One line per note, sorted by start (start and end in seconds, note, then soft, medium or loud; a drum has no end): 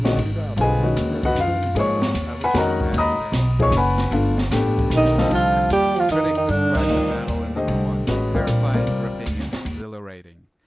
0.00 0.16 A#1 loud
0.05 0.16 D#3 medium
0.05 0.16 G#3 medium
0.05 0.17 C#4 medium
0.05 0.17 F#4 medium
0.05 snare medium
0.05 ride medium
0.17 0.55 G#1 medium
0.17 ride medium
0.56 0.95 B1 medium
0.56 0.81 D3 medium
0.56 0.81 G3 soft
0.56 0.81 C4 soft
0.56 0.81 F4 medium
0.56 ride medium
0.61 1.21 G#4 medium
0.61 1.21 B4 medium
0.61 1.21 D#5 medium
0.61 1.21 G#5 medium
0.83 1.67 D#3 medium
0.83 1.68 G#3 medium
0.83 1.68 C#4 medium
0.83 1.24 F#4 medium
0.96 1.34 D#2 loud
0.96 hi-hat pedal medium
0.96 ride medium
1.23 1.37 F#4 medium
1.23 1.37 B4 medium
1.23 1.37 D#5 medium
1.23 1.37 F#5 loud
1.23 kick medium
1.23 ride medium
1.35 1.74 F#2 medium
1.35 hi-hat pedal medium
1.35 ride medium
1.40 1.75 F4 medium
1.40 1.75 F5 medium
1.62 ride medium
1.75 2.13 G#2 loud
1.75 1.99 F3 medium
1.75 1.99 A#3 medium
1.75 1.99 D#4 medium
1.75 2.00 G#4 medium
1.75 ride medium
1.79 2.40 C#5 medium
1.79 2.39 C#6 loud
2.02 snare medium
2.14 2.53 D#2 loud
2.14 hi-hat pedal medium
2.14 ride medium
2.41 2.56 B4 medium
2.41 2.55 F#5 medium
2.41 2.55 G#5 medium
2.41 2.55 B5 loud
2.41 ride medium
2.54 2.92 F2 medium
2.54 3.15 D#3 medium
2.54 3.15 G#3 medium
2.54 3.15 C#4 medium
2.54 3.15 F#4 medium
2.54 2.93 A#5 medium
2.54 snare soft
2.54 ride medium
2.58 2.93 A#4 medium
2.58 2.93 D#5 medium
2.58 2.93 F#5 medium
2.81 kick medium
2.93 3.18 D#2 loud
2.93 ride medium
2.98 3.58 D#5 medium
2.98 3.58 A#5 medium
2.98 3.58 B5 medium
2.98 3.58 D#6 loud
3.18 muted upright bass stroke soft
3.32 3.71 B1 loud
3.32 snare soft
3.32 hi-hat pedal medium
3.32 ride medium
3.59 3.71 F3 medium
3.59 3.71 A#3 medium
3.59 3.71 D#4 medium
3.59 3.72 G#4 medium
3.59 3.74 C#5 medium
3.59 3.74 C#6 loud
3.59 kick medium
3.59 ride medium
3.71 4.10 F#1 loud
3.71 hi-hat pedal medium
3.71 ride medium
3.77 4.12 B4 medium
3.77 4.12 F#5 medium
3.77 4.12 G#5 medium
3.77 4.11 B5 loud
3.98 snare soft
3.98 ride medium
4.11 4.50 G1 loud
4.11 4.36 A3 medium
4.11 4.36 B3 medium
4.11 4.36 D4 medium
4.11 4.36 F4 medium
4.11 ride medium
4.38 snare soft
4.51 4.90 A1 loud
4.51 5.12 A3 medium
4.51 5.12 B3 medium
4.51 5.12 D4 medium
4.51 5.13 G4 medium
4.51 snare soft
4.51 hi-hat pedal medium
4.51 ride medium
4.78 kick medium
4.78 ride medium
4.90 5.29 B1 medium
4.90 hi-hat pedal medium
4.90 ride medium
4.94 5.30 D#3 medium
4.94 5.31 D#4 medium
5.05 snare soft
5.18 5.68 D3 medium
5.18 5.68 G3 medium
5.18 5.68 C4 medium
5.18 5.68 F4 medium
5.18 5.68 A4 medium
5.18 snare medium
5.30 5.69 C2 medium
5.30 5.68 F3 medium
5.30 ride medium
5.35 5.70 F4 medium
5.69 6.08 D#2 medium
5.69 5.99 G3 medium
5.69 6.01 G4 loud
5.69 hi-hat pedal soft
5.69 ride medium
5.96 6.10 F3 medium
5.96 6.11 F4 medium
5.96 ride soft
6.09 6.48 F2 medium
6.09 6.35 D#3 medium
6.09 6.35 D#4 medium
6.09 hi-hat pedal medium
6.09 ride medium
6.35 6.51 D#3 medium
6.35 6.52 D#4 medium
6.35 ride soft
6.49 6.87 G2 medium
6.49 6.78 D3 medium
6.49 6.79 D4 medium
6.49 ride medium
6.75 7.16 D#3 medium
6.75 7.16 D#4 medium
6.75 kick medium
6.75 crash medium
6.88 7.27 D2 medium
6.88 7.50 G3 medium
6.88 7.50 C4 soft
6.88 7.50 F4 medium
6.88 7.50 A#4 soft
6.88 7.50 D5 medium
6.88 hi-hat pedal medium
7.27 7.66 D#2 medium
7.27 ride medium
7.56 8.06 D3 medium
7.56 8.06 A3 medium
7.56 8.06 G4 medium
7.56 8.06 C5 medium
7.56 8.06 D#5 medium
7.67 8.06 C2 medium
7.67 ride medium
8.07 8.46 A1 medium
8.07 8.32 G#3 medium
8.07 8.32 C#4 medium
8.07 8.32 F#4 medium
8.07 8.32 B4 medium
8.07 8.32 D#5 medium
8.07 snare soft
8.07 hi-hat pedal medium
8.07 ride medium
8.34 8.69 G3 medium
8.34 8.69 C4 medium
8.34 8.69 F4 medium
8.34 8.69 A#4 medium
8.34 8.69 D5 medium
8.34 kick medium
8.47 8.85 A#1 medium
8.47 hi-hat pedal medium
8.47 ride medium
8.73 9.24 G3 medium
8.73 9.24 C4 medium
8.73 9.24 F4 medium
8.73 9.24 A#4 medium
8.73 9.24 D5 medium
8.73 ride soft
8.87 9.11 C2 medium
8.87 ride medium
9.13 muted upright bass stroke soft
9.26 9.51 D2 medium
9.26 hi-hat pedal medium
9.26 ride medium
9.39 snare soft
9.53 muted upright bass stroke soft
9.53 snare soft
9.53 ride soft
9.65 9.82 D#2 medium
9.65 ride medium